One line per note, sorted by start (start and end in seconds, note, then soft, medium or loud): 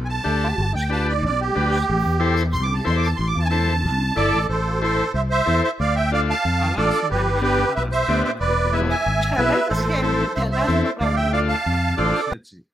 0.00 0.19 B1 loud
0.05 0.07 G#5 medium
0.09 0.72 A5 loud
0.24 0.52 D2 medium
0.24 0.48 D4 medium
0.24 0.48 G4 medium
0.24 0.48 A4 medium
0.58 0.71 G1 loud
0.74 1.24 D2 medium
0.74 0.90 G5 medium
0.90 1.13 D4 medium
0.90 1.13 G4 medium
0.90 1.14 B4 medium
0.90 1.07 A5 loud
1.09 1.24 D5 medium
1.23 1.49 B1 loud
1.23 1.40 D5 loud
1.40 2.35 G4 loud
1.55 1.82 D2 medium
1.55 1.78 D4 medium
1.55 1.78 G4 medium
1.55 1.79 B4 medium
1.90 2.02 A1 loud
2.06 2.55 E2 medium
2.20 2.43 E4 medium
2.20 2.43 A4 medium
2.20 2.43 C5 loud
2.53 2.80 C2 medium
2.53 2.64 C6 loud
2.63 2.74 D6 medium
2.74 2.85 A5 medium
2.85 3.12 E2 loud
2.85 3.08 E4 medium
2.85 3.08 A4 medium
2.85 3.08 C5 medium
2.85 2.96 C6 medium
2.97 3.07 D6 medium
3.05 3.17 A5 medium
3.16 3.32 A1 loud
3.16 3.28 C6 medium
3.27 3.39 D6 medium
3.36 3.86 E2 medium
3.36 3.48 A5 medium
3.45 3.48 G#5 medium
3.45 4.45 A5 loud
3.51 3.74 E4 medium
3.51 3.74 A4 medium
3.51 3.74 C5 medium
3.84 4.10 C2 medium
4.16 4.31 G1 medium
4.16 4.39 E4 medium
4.16 4.47 A4 medium
4.16 4.39 A4 medium
4.16 4.40 D5 loud
4.16 4.47 D5 loud
4.33 4.47 A1 medium
4.48 5.01 A1 medium
4.48 4.79 A4 medium
4.48 4.82 C5 medium
4.82 5.04 E4 medium
4.82 5.05 A4 medium
4.82 5.12 A4 medium
4.82 5.05 C5 medium
4.82 5.12 C5 medium
5.13 5.40 C2 medium
5.13 5.21 C5 medium
5.13 5.22 E5 medium
5.30 5.61 C5 medium
5.30 5.63 E5 loud
5.46 5.60 E2 loud
5.46 5.69 E4 medium
5.46 5.69 A4 medium
5.46 5.70 C5 medium
5.63 5.71 C5 medium
5.63 5.71 E5 medium
5.80 6.32 D2 medium
5.80 5.95 D5 medium
5.80 5.95 F5 loud
5.95 6.11 E5 medium
5.95 6.11 G5 loud
6.12 6.35 D4 medium
6.12 6.35 F4 medium
6.12 6.35 A4 medium
6.12 6.20 D5 medium
6.12 6.21 F5 loud
6.29 6.74 F5 medium
6.29 6.75 A5 loud
6.45 6.71 F2 medium
6.77 6.91 A1 loud
6.77 7.00 D4 medium
6.77 7.00 F4 medium
6.77 7.08 A4 medium
6.77 7.00 A4 medium
6.77 7.08 D5 loud
7.10 7.63 G1 loud
7.10 7.40 G4 medium
7.10 7.42 B4 medium
7.42 7.65 B3 medium
7.42 7.65 D4 medium
7.42 7.73 G4 medium
7.42 7.65 G4 medium
7.42 7.73 B4 loud
7.75 8.03 B1 medium
7.75 7.83 B4 medium
7.75 7.83 E5 loud
7.92 8.22 C5 medium
7.92 8.23 E5 loud
8.08 8.21 D2 loud
8.08 8.31 B3 medium
8.08 8.31 D4 medium
8.08 8.31 G4 medium
8.24 8.32 C5 medium
8.24 8.32 E5 medium
8.40 8.93 E1 medium
8.40 8.71 B4 medium
8.40 8.74 D5 medium
8.73 8.96 B3 medium
8.73 8.96 E4 medium
8.73 8.96 G#4 medium
8.73 8.80 B4 medium
8.73 8.80 E5 medium
8.90 9.35 E5 medium
8.90 9.40 G#5 loud
9.06 9.32 G#1 medium
9.37 9.51 B1 medium
9.37 9.60 B3 medium
9.37 9.61 E4 medium
9.37 9.61 G#4 medium
9.37 9.68 B4 medium
9.37 9.68 E5 loud
9.69 10.23 A1 medium
9.69 10.00 A4 medium
9.69 10.01 C5 medium
10.01 10.25 C4 medium
10.01 10.25 E4 medium
10.01 10.33 A4 medium
10.01 10.26 A4 medium
10.01 10.33 C5 medium
10.35 10.62 C2 medium
10.35 10.42 C5 medium
10.35 10.43 E5 medium
10.51 10.82 C5 medium
10.51 10.82 E5 medium
10.67 10.81 E2 loud
10.67 10.90 C4 medium
10.67 10.91 E4 medium
10.67 10.91 A4 medium
10.84 10.92 C5 medium
10.84 10.91 E5 medium
11.00 11.53 D2 loud
11.00 11.15 D5 medium
11.00 11.16 F5 medium
11.16 11.32 E5 medium
11.16 11.32 G5 loud
11.32 11.56 D4 medium
11.32 11.56 F4 medium
11.32 11.56 A4 medium
11.32 11.40 D5 medium
11.32 11.40 F5 medium
11.48 11.95 F5 medium
11.48 11.99 A5 loud
11.66 11.92 F2 medium
11.97 12.12 A1 loud
11.97 12.21 D4 medium
11.97 12.21 F4 medium
11.97 12.28 A4 medium
11.97 12.21 C5 medium
11.97 12.31 D5 medium